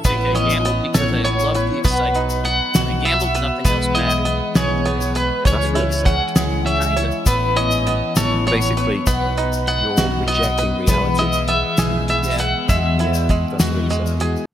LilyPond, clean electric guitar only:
\new Staff \with { instrumentName = "Clean electric guitar" } { \time 6/8 \key e \major \tempo 4. = 66 b'8 dis''4 cis''8 cis''4 | b'4 fis''4 e''4 | b'8 dis''4 cis''4 b'8 | cis''4 fis''4 e''4 |
b'8 dis''4 cis''8 cis''4 | b'4 fis''4 dis''4 | b'8 dis''8 e''4 e''8 fis''8 | e''2 r4 | }